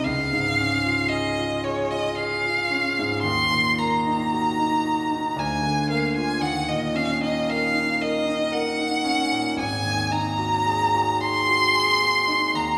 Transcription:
<<
  \new Staff \with { instrumentName = "Violin" } { \time 3/4 \key ees \dorian \tempo 4 = 56 f''4 ees''8 des''16 ees''16 f''4 | c'''8 bes''4. aes''8 f''16 aes''16 | ges''16 ees''16 f''16 ees''16 f''8 ees''8 ges''4 | aes''8 bes''4 c'''4~ c'''16 bes''16 | }
  \new Staff \with { instrumentName = "Grand piano" } { \time 3/4 \key ees \dorian des,16 aes,16 des'16 f'16 aes'16 f'16 aes'16 f'16 aes'16 f'16 des'16 aes,16 | ees,16 bes,16 bes16 ees'16 ges'16 ees'16 ges'16 ees'16 d,16 d16 bes16 f'16 | ees,16 bes,16 des'16 ees'16 bes'16 ees'16 bes'16 ees'16 bes'16 ees'16 des'16 bes,16 | aes,,16 ees,16 ees'16 ges'16 aes'16 ges'16 aes'16 ges'16 aes'16 ges'16 ees'16 ees,16 | }
>>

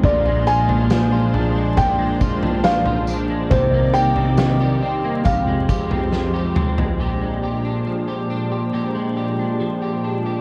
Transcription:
<<
  \new Staff \with { instrumentName = "Felt piano" } { \time 4/4 \key bes \mixolydian \tempo 4 = 69 d''8 aes''4. g''4 f''8. r16 | c''8 g''4. f''4. r8 | r1 | }
  \new Staff \with { instrumentName = "Clean electric guitar" } { \time 4/4 \key bes \mixolydian <bes, f'>16 aes16 f'16 d'16 f16 f'16 d'16 aes16 <bes, f'>16 aes16 f'16 d'16 f16 f'16 d'16 aes16 | <c g'>16 bes16 g'16 c'16 ees16 g'16 c'16 bes16 <f, g'>16 aes16 g'16 c'16 f16 g'16 c'16 aes16 | <bes, g'>16 aes16 g'16 d'16 f16 g'16 d'16 g'16 <bes, g'>16 aes16 g'16 d'16 f16 g'16 d'16 g'16 | }
  \new Staff \with { instrumentName = "Analog synth pad" } { \clef bass \time 4/4 \key bes \mixolydian <bes, f aes d' c''>1 | <c g bes ees' d''>2 <f, f aes g' c''>2 | <bes, f aes d' g' c''>1 | }
  \new Staff \with { instrumentName = "Clean electric guitar" } { \clef bass \time 4/4 \key bes \mixolydian <bes, f aes d'>4. <f aes d'>8 <bes, f aes d'>8 <f aes d'>4. | <c ees bes c' g'>4. <bes c' g'>8 <f, c f aes c' g'>8 <f aes c' g'>4. | r1 | }
  \new DrumStaff \with { instrumentName = "Drums" } \drummode { \time 4/4 <bd tamb tomfh>8 tamb16 tomfh16 <sn tamb>8 tomfh8 <bd tamb tomfh>8 <bd tamb>16 tomfh16 <sn tamb>16 tomfh16 tamb8 | <bd tamb tomfh>8 tamb16 tomfh16 <sn tamb>4 <bd tamb tomfh>8 <bd tamb>16 tomfh16 sn8 toml16 tomfh16 | r4 r4 r4 r4 | }
>>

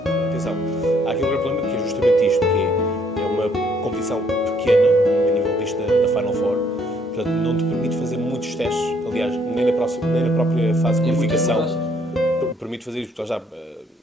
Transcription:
\new Staff \with { instrumentName = "Nylon-string guitar" } { \time 6/8 \key e \major \tempo 4. = 48 << { cis''4 b'8 cis''4 b'8 | a'4 gis'8 fis'4 cis''8 | b'4 a'8 b'4 fis'8 | e'4. gis'4 b'8~ |
\key e \minor b'4 c''8 d''4 c''8 | } \\ { e8 <gis e'>4 cis8 <gis e'>4 | fis,8 <a e'>4. <a e'>4 | gis,8 <gis e'>4 b,8 <a dis'>4 | e8 <gis b>4. <gis b>4 |
e4. <g b>4. | } >> }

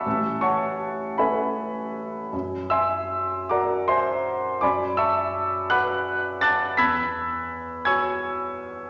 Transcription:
\new Staff \with { instrumentName = "Grand piano" } { \time 6/8 \key fis \minor \tempo 4. = 54 << { <e'' a'' cis''' e'''>8 <cis'' fis'' a'' cis'''>4 <b' e'' gis'' b''>4. | r8 <e'' gis'' c''' e'''>4 <d'' fis'' ais'' d'''>8 <c'' e'' gis'' c'''>4 | <d'' gis'' b'' d'''>8 <e'' a'' cis''' e'''>4 <fis'' b'' d''' fis'''>4 <a'' d''' fis''' a'''>8 | <b'' e''' gis''' b'''>4. <gis'' cis''' e''' gis'''>4. | } \\ { a,,4. <cis' a'>4. | fis,4. <fis' ais'>4. | fis,4. <fis' b'>4. | e,4. <fis' cis''>4. | } >> }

